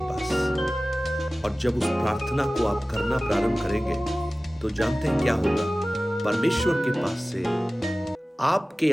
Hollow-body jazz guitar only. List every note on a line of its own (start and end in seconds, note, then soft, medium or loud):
0.30 0.67 D#3 medium
0.30 0.68 A#3 medium
0.30 0.68 C#4 medium
0.30 0.68 F#4 medium
1.81 2.03 G#3 medium
1.81 2.04 C4 medium
1.81 2.04 F4 medium
3.31 3.54 G#3 medium
3.31 3.54 D4 medium
3.31 3.54 F4 medium
5.06 5.42 D#3 medium
5.06 5.42 A#3 medium
5.06 5.42 C#4 medium
5.06 5.42 F#4 medium
5.43 5.55 D#3 medium
5.43 5.56 A#3 medium
5.43 5.56 C#4 medium
5.43 5.56 F#4 medium
6.95 7.06 F3 soft
6.95 7.07 B3 medium
6.95 7.07 D#4 medium
7.44 7.67 F#3 soft
7.44 7.67 A#3 soft
7.44 7.67 F4 soft
7.44 7.67 G#4 medium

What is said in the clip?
पास। और जब उस प्रार्थना को आप करना प्रारंभ करेंगे तो जानते हैं क्या होगा? परमेश्वर के पास से, आपके